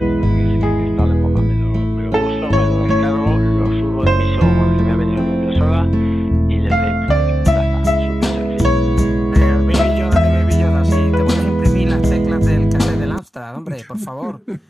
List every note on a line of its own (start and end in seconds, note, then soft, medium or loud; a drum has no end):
0.00 0.19 B1 medium
0.00 1.37 E2 medium
0.00 0.60 G#3 medium
0.00 0.97 B3 medium
0.00 0.22 E4 medium
0.00 0.57 B4 medium
0.23 0.95 G#1 medium
0.23 1.36 E4 medium
0.61 1.45 G#3 medium
0.61 1.17 G#4 medium
0.99 1.34 E1 medium
0.99 1.45 B3 soft
1.36 2.46 A1 medium
1.36 2.50 E4 medium
1.74 2.88 A3 medium
2.12 4.01 C#4 medium
2.12 2.53 A4 medium
2.50 3.23 G#1 medium
2.50 3.27 E4 medium
2.50 2.89 C#5 medium
2.88 3.65 A3 medium
2.88 4.07 C#5 medium
3.26 3.99 A1 medium
3.26 4.41 E4 medium
3.65 4.78 A3 medium
4.03 4.38 F#1 medium
4.03 4.50 C#4 soft
4.03 6.29 C5 medium
4.41 5.52 F1 medium
4.41 7.46 F3 medium
4.41 5.55 E4 medium
4.78 5.92 A3 medium
5.17 7.07 C4 medium
5.55 6.28 F1 medium
5.55 7.46 E4 medium
5.93 6.68 A3 medium
6.31 7.04 E1 medium
6.70 7.54 A3 medium
6.70 7.10 F5 medium
7.08 7.43 D2 medium
7.08 7.55 C4 medium
7.08 7.48 D5 medium
7.46 8.56 C#2 medium
7.46 10.21 C#3 medium
7.46 8.60 E4 medium
7.46 7.82 E5 medium
7.46 kick medium
7.46 shaker medium
7.84 8.98 G#3 medium
7.84 8.64 E5 medium
7.84 shaker soft
8.22 11.26 B3 medium
8.22 snare medium
8.22 shaker medium
8.59 9.33 B1 medium
8.59 9.36 E4 medium
8.59 kick medium
8.59 shaker soft
8.65 9.40 C#5 medium
8.98 9.73 G#3 soft
8.98 kick medium
8.98 shaker medium
9.35 10.09 C#2 medium
9.35 10.50 E4 medium
9.35 kick medium
9.35 shaker soft
9.41 9.78 C#5 medium
9.74 10.87 G#3 soft
9.74 snare loud
9.74 shaker medium
9.79 10.14 E5 medium
10.11 10.48 E2 medium
10.11 10.49 E2 medium
10.11 kick medium
10.11 shaker soft
10.16 10.93 E5 medium
10.50 13.19 E2 medium
10.50 11.62 E2 medium
10.50 11.64 E4 medium
10.50 shaker medium
10.87 12.01 G#3 medium
10.87 shaker soft
10.92 11.12 C#5 medium
11.13 11.84 B4 medium
11.26 13.16 B3 medium
11.26 snare loud
11.26 shaker medium
11.65 12.38 B1 medium
11.65 12.41 E4 medium
11.65 kick medium
11.65 shaker soft
11.88 snare soft
12.03 12.79 G#3 medium
12.03 kick medium
12.03 shaker medium
12.41 13.14 G#1 medium
12.41 13.19 E4 medium
12.41 shaker soft
12.80 13.19 G#3 medium
12.80 snare loud
12.80 shaker medium